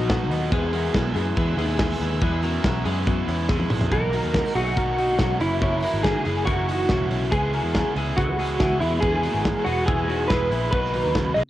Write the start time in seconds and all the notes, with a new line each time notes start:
Already playing: A#1 B3 F#4 F#5 D#6
0.08 B2 F#3 B3 D#4 F#4, kick, snare, closed hi-hat
0.30 D#2 F#3 B3 D#4, open hi-hat
0.51 E2 E3 G#3 B3 E4 G#4 B4 G#5 E6, kick, closed hi-hat
0.73 G#3 B3 E4 F#4 A#4, open hi-hat
0.94 B1 E3 G#3 B3 E4 F#4, kick, snare, closed hi-hat
1.14 F#2 B3 E4 G#4, open hi-hat
1.18 G#3
1.36 E2 E3 G#3 B3 E4 G#4 B4, kick, closed hi-hat
1.57 D#2 G#3 B3 D#4 E4 G#4, open hi-hat
1.79 E3 G#3 B3 E4 G#4, kick, snare, closed hi-hat
2.00 D#2 G#3 B3 E4, open hi-hat
2.22 E2 E3 G#3 B3 E4 G#4 B4, kick, closed hi-hat
2.43 G#3 B3 C#4 E4 F#4 A#4, open hi-hat
2.63 B1 E3 G#3 B3 E4, kick, snare, closed hi-hat
2.85 F#2 G#3 B3 E4 G#4, open hi-hat
3.06 E3 G#3 B3 E4 F#4, kick, closed hi-hat
3.28 E2 G#3 B3 C#4 E4, open hi-hat
3.49 E3 G#3 B3 E4 G#4, kick, snare
3.60 high tom
3.70 A#1 G#3 B3 E4, mid tom
3.81 floor tom
3.92 B1 B2 F#3 A#3 D#4 F#4 A#4 B4, kick, closed hi-hat
4.13 F#3 A#3 D#4 F#4 A#4, open hi-hat
4.24 D#2
4.34 B2 F#3 A#3 D#4, kick, snare, closed hi-hat
4.55 B1 F#3 A#3 D#4 E4 F#4 G#4, open hi-hat
4.77 B2 F#3 A#3 D#4 F#4 A#4, kick, closed hi-hat
4.98 F#3 A#3 D#4 F#4, open hi-hat
5.19 B1 B2 F#3 A#3 C#4 D#4 F#4, kick, snare, closed hi-hat
5.40 F#1 E3 A#3 E4, open hi-hat
5.61 F#2 C#3 E3 A#3 E4 A#4 C#5, kick
5.83 E3 A#3 E4 F#4 A#4, open hi-hat
5.94 G#1
6.03 C#3 E3 A#3 E4 G#4, kick, snare, closed hi-hat
6.25 F#1 E3 A#3 E4 G#4, open hi-hat
6.45 F#2 C#3 E3 A#3 E4 F#4 A#4, kick, closed hi-hat
6.68 E3 A#3 D#4 E4 F#4, open hi-hat
6.89 E1 C#3 E3 A#3 C#4 E4 F#4, kick, snare
7.10 B1 E3 A#3 E4, open hi-hat
7.31 C#2 C#3 G#3 B3 E4 G#4 B4, kick, closed hi-hat
7.53 G#3 B3 E4 F#4 A#4, open hi-hat
7.64 E2
7.74 C#3 G#3 B3 E4, kick, snare, closed hi-hat
7.96 C#2 G#3 B3 E4 G#4, open hi-hat
8.17 C#3 G#3 B3 E4 F#4 G#4 B4, kick, closed hi-hat
8.38 G#3 B3 E4 G#4, open hi-hat
8.59 C#2 C#3 G#3 B3 E4 G#4, kick, snare, closed hi-hat
8.80 E2 G#3 B3 E4, open hi-hat
9.00 E3 G#3 B3 E4 G#4 B4, kick, closed hi-hat
9.22 G#3 B3 E4 F#4 A#4, open hi-hat
9.34 G#1
9.44 E3 G#3 B3 E4, kick, snare, closed hi-hat
9.65 E1 G#3 B3 E4 F#4 G#4, open hi-hat
9.86 E3 G#3 B3 E4 G#4, kick, closed hi-hat
10.09 G#3 B3 D#4 E4 F#4, open hi-hat
10.28 E1 E3 G#3 B3 E4 G#4 B4, kick, snare
10.51 A#1 G#3 B3 E4, open hi-hat
10.71 B1 B2 F#3 A#3 D#4 F#4 B4, kick, closed hi-hat
10.93 F#3 A#3 D#4 F#4 A#5, open hi-hat
11.05 D#2
11.15 B2 F#3 A#3 D#4, kick, snare, closed hi-hat
11.34 B1 F#3 A#3 D#4 E4 G#4 D#5, open hi-hat